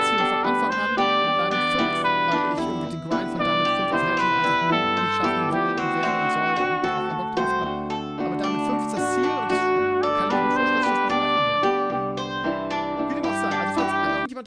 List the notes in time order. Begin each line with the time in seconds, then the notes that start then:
Already playing: G1 B2 D3 G3 B3 G4 A4
0.17 D3 G3 B3 D4 G4
0.44 D2 D3 G3 B3 G4 B4
0.70 B4 C5, muted nylon-string guitar stroke
0.97 D3 G3 B3 G4 D5
1.24 E2 D3 G3 B3 G4
1.51 B3 D5
1.77 B2 D3 G3 B3 E4
2.04 B4
2.30 D3 G3 B3 D4 E4
2.57 E2 D3 G3 B3 E4
2.85 muted nylon-string guitar stroke
3.10 D2 D3 G3 B3 E4 B4
3.37 C2 D3 G3 B3 E4 D5
3.65 G4
3.90 C3 E3 G3 B3 E4 C5
4.17 C4 B4
4.42 E3 G3 B3 E4
4.70 G2 E3 G3 B3 E4 A4
4.97 C5, muted nylon-string guitar stroke
5.23 E3 G3 B3 E4 G4
5.50 D2 E3 G3 B3 E4 G4
5.77 C4 F#4
6.03 D3 A3 C4 F#4
6.56 D3 A3 C4 F#4
6.83 D2 A3 C4 F#4 A4
7.10 muted nylon-string guitar stroke
7.37 C2 A3 C4 F#4 C5
7.63 D2 D3 A3 C4 F#4
7.90 A4
8.18 D3 A3 D4 F#4
8.43 D4
8.70 D3 A3 D4 F#4
8.96 A1 A3 D4 F#4
9.23 D4, muted nylon-string guitar stroke
9.50 A3 D4 F#4
9.76 G1 D3 A3 D4 F#4
10.03 A4 D5
10.30 B2 D3 G3 B3 D4 G4 B4
10.56 C5
10.83 D3 G3 B3 G4 B4
11.09 D2 D3 G3 B3 D4 G4 D5
11.37 muted nylon-string guitar stroke
11.63 D2 D3 G3 B3 G4
11.90 C2 D3 G3 B3 G4
12.17 C5
12.43 C3 E3 G3 D4 E4
12.71 D4
12.97 E3 G3 D4 E4
13.23 G2 E3 G3 D4 E4 G4
13.51 D4, muted nylon-string guitar stroke
13.76 E3 G3 D4 E4 G4
14.03 D2 E3 G3 D4 E4